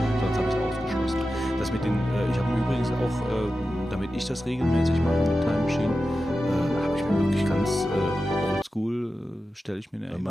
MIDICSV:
0, 0, Header, 1, 11, 480
1, 0, Start_track
1, 0, Key_signature, 1, "minor"
1, 0, Tempo, 895522
1, 971, Time_signature, 3, 2, 24, 8
1, 972, Tempo, 933126
1, 2412, Tempo, 831025
1, 3852, Tempo, 802139
1, 4758, End_track
2, 0, Start_track
2, 0, Title_t, "Violin section"
2, 0, Program_c, 0, 48
2, 0, Note_on_c, 0, 79, 60
2, 469, Note_off_c, 0, 79, 0
2, 495, Note_on_c, 0, 79, 48
2, 967, Note_off_c, 0, 79, 0
2, 969, Note_on_c, 0, 78, 46
2, 2305, Note_off_c, 0, 78, 0
2, 2416, Note_on_c, 0, 76, 67
2, 2644, Note_off_c, 0, 76, 0
2, 2657, Note_on_c, 0, 74, 57
2, 3127, Note_off_c, 0, 74, 0
2, 3135, Note_on_c, 0, 72, 53
2, 3373, Note_on_c, 0, 74, 66
2, 3376, Note_off_c, 0, 72, 0
2, 3850, Note_off_c, 0, 74, 0
2, 3850, Note_on_c, 0, 76, 67
2, 4164, Note_off_c, 0, 76, 0
2, 4170, Note_on_c, 0, 78, 60
2, 4332, Note_off_c, 0, 78, 0
2, 4332, Note_on_c, 0, 79, 65
2, 4758, Note_off_c, 0, 79, 0
2, 4758, End_track
3, 0, Start_track
3, 0, Title_t, "Violin section"
3, 0, Program_c, 1, 48
3, 0, Note_on_c, 1, 72, 50
3, 0, Note_on_c, 1, 76, 56
3, 461, Note_off_c, 1, 72, 0
3, 461, Note_off_c, 1, 76, 0
3, 480, Note_on_c, 1, 72, 42
3, 482, Note_on_c, 1, 76, 42
3, 960, Note_off_c, 1, 72, 0
3, 961, Note_off_c, 1, 76, 0
3, 972, Note_on_c, 1, 71, 37
3, 975, Note_off_c, 1, 71, 0
3, 975, Note_on_c, 1, 71, 44
3, 2308, Note_off_c, 1, 71, 0
3, 2412, Note_on_c, 1, 76, 56
3, 2641, Note_off_c, 1, 76, 0
3, 2660, Note_on_c, 1, 74, 56
3, 3137, Note_on_c, 1, 72, 65
3, 3138, Note_off_c, 1, 74, 0
3, 3377, Note_off_c, 1, 72, 0
3, 3378, Note_on_c, 1, 74, 59
3, 3852, Note_on_c, 1, 76, 59
3, 3853, Note_off_c, 1, 74, 0
3, 4166, Note_off_c, 1, 76, 0
3, 4170, Note_on_c, 1, 78, 63
3, 4325, Note_on_c, 1, 79, 74
3, 4332, Note_off_c, 1, 78, 0
3, 4758, Note_off_c, 1, 79, 0
3, 4758, End_track
4, 0, Start_track
4, 0, Title_t, "Grand piano"
4, 0, Program_c, 2, 0
4, 0, Control_c, 2, 64, 127
4, 0, Note_on_c, 2, 33, 60
4, 0, Note_on_c, 2, 64, 49
4, 5, Note_on_c, 2, 67, 44
4, 147, Note_off_c, 2, 64, 0
4, 237, Note_on_c, 2, 76, 48
4, 385, Note_off_c, 2, 67, 0
4, 477, Note_on_c, 2, 72, 42
4, 623, Note_off_c, 2, 76, 0
4, 718, Note_on_c, 2, 67, 40
4, 868, Note_off_c, 2, 72, 0
4, 946, Note_off_c, 2, 33, 0
4, 968, Note_off_c, 2, 67, 0
4, 968, Note_on_c, 2, 35, 46
4, 982, Control_c, 2, 64, 0
4, 1092, Control_c, 2, 64, 127
4, 1211, Note_on_c, 2, 59, 40
4, 1452, Note_on_c, 2, 66, 40
4, 1598, Note_off_c, 2, 59, 0
4, 1693, Note_on_c, 2, 71, 36
4, 1840, Note_off_c, 2, 66, 0
4, 1937, Note_on_c, 2, 66, 32
4, 2079, Note_off_c, 2, 71, 0
4, 2175, Note_on_c, 2, 59, 35
4, 2321, Note_off_c, 2, 66, 0
4, 2390, Note_off_c, 2, 35, 0
4, 2411, Note_off_c, 2, 59, 0
4, 2411, Note_on_c, 2, 40, 58
4, 2422, Control_c, 2, 64, 0
4, 2534, Control_c, 2, 64, 127
4, 2651, Note_off_c, 2, 40, 0
4, 2662, Note_on_c, 2, 59, 46
4, 2664, Note_on_c, 2, 67, 49
4, 2670, Note_on_c, 2, 71, 51
4, 2878, Note_off_c, 2, 59, 0
4, 2879, Note_off_c, 2, 67, 0
4, 2882, Note_off_c, 2, 71, 0
4, 2902, Note_on_c, 2, 59, 45
4, 2905, Note_on_c, 2, 67, 44
4, 2905, Note_on_c, 2, 71, 53
4, 3116, Note_off_c, 2, 59, 0
4, 3117, Note_off_c, 2, 67, 0
4, 3117, Note_off_c, 2, 71, 0
4, 3145, Note_on_c, 2, 59, 46
4, 3147, Note_on_c, 2, 67, 44
4, 3149, Note_on_c, 2, 71, 51
4, 3359, Note_off_c, 2, 59, 0
4, 3359, Note_off_c, 2, 67, 0
4, 3360, Note_off_c, 2, 71, 0
4, 3382, Note_on_c, 2, 59, 41
4, 3383, Note_on_c, 2, 67, 44
4, 3384, Note_on_c, 2, 71, 44
4, 3597, Note_off_c, 2, 59, 0
4, 3598, Note_off_c, 2, 67, 0
4, 3598, Note_off_c, 2, 71, 0
4, 3619, Note_on_c, 2, 59, 44
4, 3621, Note_on_c, 2, 67, 46
4, 3621, Note_on_c, 2, 71, 48
4, 3830, Note_off_c, 2, 59, 0
4, 3831, Note_off_c, 2, 67, 0
4, 3831, Note_off_c, 2, 71, 0
4, 3844, Note_on_c, 2, 43, 63
4, 3864, Control_c, 2, 64, 0
4, 3972, Control_c, 2, 64, 127
4, 4080, Note_off_c, 2, 43, 0
4, 4089, Note_on_c, 2, 67, 47
4, 4090, Note_on_c, 2, 71, 58
4, 4091, Note_on_c, 2, 64, 51
4, 4308, Note_off_c, 2, 67, 0
4, 4308, Note_off_c, 2, 71, 0
4, 4309, Note_off_c, 2, 64, 0
4, 4331, Note_on_c, 2, 64, 45
4, 4333, Note_on_c, 2, 67, 52
4, 4336, Note_on_c, 2, 71, 54
4, 4549, Note_off_c, 2, 64, 0
4, 4550, Note_off_c, 2, 67, 0
4, 4552, Note_off_c, 2, 71, 0
4, 4565, Note_on_c, 2, 64, 49
4, 4570, Note_on_c, 2, 67, 49
4, 4571, Note_on_c, 2, 71, 49
4, 4758, Note_off_c, 2, 64, 0
4, 4758, Note_off_c, 2, 67, 0
4, 4758, Note_off_c, 2, 71, 0
4, 4758, End_track
5, 0, Start_track
5, 0, Title_t, "Viola section"
5, 0, Program_c, 3, 48
5, 11, Note_on_c, 3, 66, 72
5, 483, Note_on_c, 3, 64, 68
5, 484, Note_off_c, 3, 66, 0
5, 971, Note_off_c, 3, 64, 0
5, 973, Note_on_c, 3, 63, 62
5, 2158, Note_off_c, 3, 63, 0
5, 2418, Note_on_c, 3, 67, 63
5, 3358, Note_off_c, 3, 67, 0
5, 3378, Note_on_c, 3, 71, 56
5, 3613, Note_off_c, 3, 71, 0
5, 3616, Note_on_c, 3, 69, 59
5, 3852, Note_off_c, 3, 69, 0
5, 3854, Note_on_c, 3, 67, 56
5, 4331, Note_on_c, 3, 71, 68
5, 4334, Note_off_c, 3, 67, 0
5, 4571, Note_on_c, 3, 74, 68
5, 4573, Note_off_c, 3, 71, 0
5, 4758, Note_off_c, 3, 74, 0
5, 4758, End_track
6, 0, Start_track
6, 0, Title_t, "Clarinet"
6, 0, Program_c, 4, 71
6, 13, Note_on_c, 4, 66, 57
6, 483, Note_on_c, 4, 64, 49
6, 491, Note_off_c, 4, 66, 0
6, 964, Note_off_c, 4, 64, 0
6, 968, Note_on_c, 4, 63, 55
6, 2156, Note_off_c, 4, 63, 0
6, 4758, End_track
7, 0, Start_track
7, 0, Title_t, "Cor anglais"
7, 0, Program_c, 5, 69
7, 13, Note_on_c, 5, 66, 55
7, 487, Note_on_c, 5, 64, 47
7, 495, Note_off_c, 5, 66, 0
7, 969, Note_off_c, 5, 64, 0
7, 973, Note_on_c, 5, 63, 51
7, 2158, Note_off_c, 5, 63, 0
7, 4758, End_track
8, 0, Start_track
8, 0, Title_t, "French horn section"
8, 0, Program_c, 6, 60
8, 0, Note_on_c, 6, 60, 59
8, 0, Note_on_c, 6, 64, 56
8, 949, Note_off_c, 6, 64, 0
8, 968, Note_off_c, 6, 60, 0
8, 974, Note_on_c, 6, 66, 43
8, 975, Note_on_c, 6, 59, 40
8, 2221, Note_off_c, 6, 59, 0
8, 2241, Note_off_c, 6, 66, 0
8, 2411, Note_on_c, 6, 64, 73
8, 2641, Note_off_c, 6, 64, 0
8, 2658, Note_on_c, 6, 62, 73
8, 3137, Note_off_c, 6, 62, 0
8, 3141, Note_on_c, 6, 60, 70
8, 3379, Note_off_c, 6, 60, 0
8, 3380, Note_on_c, 6, 62, 75
8, 3846, Note_on_c, 6, 64, 80
8, 3854, Note_off_c, 6, 62, 0
8, 4169, Note_off_c, 6, 64, 0
8, 4172, Note_on_c, 6, 66, 77
8, 4329, Note_on_c, 6, 67, 69
8, 4333, Note_off_c, 6, 66, 0
8, 4758, Note_off_c, 6, 67, 0
8, 4758, End_track
9, 0, Start_track
9, 0, Title_t, "Cello section"
9, 0, Program_c, 7, 48
9, 10, Note_on_c, 7, 59, 54
9, 245, Note_off_c, 7, 59, 0
9, 246, Note_on_c, 7, 57, 46
9, 483, Note_on_c, 7, 55, 55
9, 484, Note_off_c, 7, 57, 0
9, 971, Note_off_c, 7, 55, 0
9, 971, Note_on_c, 7, 54, 46
9, 1397, Note_off_c, 7, 54, 0
9, 1456, Note_on_c, 7, 59, 43
9, 1680, Note_off_c, 7, 59, 0
9, 1696, Note_on_c, 7, 57, 43
9, 1934, Note_on_c, 7, 55, 48
9, 1936, Note_off_c, 7, 57, 0
9, 2174, Note_on_c, 7, 54, 38
9, 2177, Note_off_c, 7, 55, 0
9, 2409, Note_on_c, 7, 40, 69
9, 2410, Note_off_c, 7, 54, 0
9, 2841, Note_off_c, 7, 40, 0
9, 2896, Note_on_c, 7, 40, 50
9, 3319, Note_off_c, 7, 40, 0
9, 3374, Note_on_c, 7, 40, 65
9, 3796, Note_off_c, 7, 40, 0
9, 3849, Note_on_c, 7, 43, 72
9, 4274, Note_off_c, 7, 43, 0
9, 4330, Note_on_c, 7, 43, 57
9, 4754, Note_off_c, 7, 43, 0
9, 4758, End_track
10, 0, Start_track
10, 0, Title_t, "Double bass section"
10, 0, Program_c, 8, 48
10, 0, Note_on_c, 8, 33, 56
10, 461, Note_off_c, 8, 33, 0
10, 487, Note_on_c, 8, 36, 43
10, 963, Note_off_c, 8, 36, 0
10, 973, Note_on_c, 8, 35, 48
10, 2306, Note_off_c, 8, 35, 0
10, 2413, Note_on_c, 8, 28, 64
10, 2843, Note_off_c, 8, 28, 0
10, 2901, Note_on_c, 8, 28, 58
10, 3322, Note_off_c, 8, 28, 0
10, 3377, Note_on_c, 8, 28, 64
10, 3797, Note_off_c, 8, 28, 0
10, 3849, Note_on_c, 8, 31, 71
10, 4274, Note_off_c, 8, 31, 0
10, 4334, Note_on_c, 8, 31, 59
10, 4756, Note_off_c, 8, 31, 0
10, 4758, End_track
11, 0, Start_track
11, 0, Title_t, "Tuba"
11, 0, Program_c, 10, 58
11, 2412, Note_on_c, 10, 28, 57
11, 2842, Note_off_c, 10, 28, 0
11, 2898, Note_on_c, 10, 28, 56
11, 3320, Note_off_c, 10, 28, 0
11, 3373, Note_on_c, 10, 28, 51
11, 3795, Note_off_c, 10, 28, 0
11, 3852, Note_on_c, 10, 31, 61
11, 4276, Note_off_c, 10, 31, 0
11, 4330, Note_on_c, 10, 31, 56
11, 4755, Note_off_c, 10, 31, 0
11, 4758, End_track
0, 0, End_of_file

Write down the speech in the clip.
sonst habe ich es ausgeschlossen. Das mit den, äh, ich habe mir übrigens auch, äh, damit ich das regelmäßig mache mit Time Machine, äh, habe ich mir wirklich ganz äh, Oldschool äh, stelle ich mir eine Reminder.